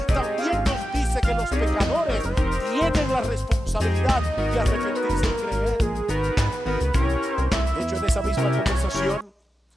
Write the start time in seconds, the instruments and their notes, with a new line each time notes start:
Already playing: analog synth lead C#5
0.09 analog synth bass F1, analog polysynth C4 D#4 G4 G#4, analog synth lead D#5, kick, closed hi-hat, shaker
0.23 shaker
0.38 analog synth lead F5, closed hi-hat
0.52 analog synth bass G#1, closed hi-hat, shaker
0.66 analog synth lead G5, kick, snare, clap, shaker
0.81 closed hi-hat, shaker
0.94 analog synth bass A#1, closed hi-hat, shaker
1.09 closed hi-hat, shaker
1.23 analog synth bass G#1, analog synth lead F5, kick, closed hi-hat, shaker
1.38 closed hi-hat, shaker
1.51 analog synth bass C2, analog polysynth C4 D#4 G4 G#4, analog synth lead D#5, closed hi-hat, shaker
1.66 closed hi-hat, shaker
1.80 analog synth bass F2, kick, snare, clap, shaker
1.95 closed hi-hat, shaker
2.08 analog synth bass G#1, analog polysynth C4 D#4 G4 A#4, analog synth lead C#5, open hi-hat
2.23 analog synth bass F#1, analog synth lead C5, closed hi-hat, shaker
2.37 analog synth bass F1, analog polysynth C4 D#4 G4 A#4, kick, closed hi-hat, shaker
2.52 closed hi-hat, shaker
2.66 closed hi-hat
2.81 analog synth bass F1, closed hi-hat, shaker
2.94 analog synth bass G#1, kick, snare, clap, shaker
3.09 closed hi-hat, shaker
3.23 analog synth bass G#1, closed hi-hat, shaker
3.38 closed hi-hat, shaker
3.52 kick, closed hi-hat, shaker
3.67 analog synth bass F1, shaker
3.80 analog synth bass F2, analog polysynth C4 D#4 G4 G#4, closed hi-hat, shaker
3.95 closed hi-hat, shaker
4.09 analog synth bass D#2, analog synth lead D#5, kick, snare, clap, shaker
4.24 closed hi-hat, shaker
4.37 analog synth bass G#1, analog polysynth B3 D#4 F#4 A#4, open hi-hat
4.52 closed hi-hat, shaker
4.66 analog synth lead C#5, kick, closed hi-hat, shaker
4.80 shaker
4.95 analog synth lead B4, closed hi-hat
5.09 analog synth bass F#1, closed hi-hat, shaker
5.23 analog synth lead A#4, kick, snare, clap, shaker
5.38 shaker
5.51 analog synth bass G#1, closed hi-hat, shaker
5.66 closed hi-hat, shaker
5.80 analog synth bass A#1, analog synth lead G#4, kick, closed hi-hat, shaker
5.95 closed hi-hat, shaker
6.08 analog synth bass G#1, analog polysynth B3 D#4 F#4 A#4, analog synth lead B4, closed hi-hat, shaker
6.23 closed hi-hat, shaker
6.37 analog synth bass G#2, kick, snare, clap, shaker
6.52 shaker
6.66 analog synth bass G#1, analog polysynth B3 D#4 F#4 A#4, analog synth lead B4, open hi-hat
6.80 analog synth bass C#2, closed hi-hat, shaker
6.94 analog synth bass C2, analog polysynth C#4 E4 G4 A#4, analog synth lead C#5, kick, closed hi-hat, shaker
7.09 shaker
7.23 closed hi-hat, shaker
7.34 analog synth bass C2, analog synth lead C5, closed hi-hat
7.39 shaker
7.51 analog synth bass C2, analog synth lead E5, kick, snare, clap, shaker
7.66 closed hi-hat, shaker
7.80 analog synth bass E2, closed hi-hat, shaker
7.95 closed hi-hat, shaker
8.08 kick, closed hi-hat, shaker
8.23 analog synth bass C2, closed hi-hat, shaker
8.37 analog synth bass C3, analog polysynth C#4 E4 G4 A#4, closed hi-hat, shaker
8.53 closed hi-hat, shaker
8.66 analog synth bass C2, analog synth lead C#5, kick, snare, clap, shaker
8.81 closed hi-hat, shaker
8.94 analog synth bass F#1, analog polysynth C#4 E4 G4 A#4, open hi-hat, shaker
9.09 closed hi-hat, shaker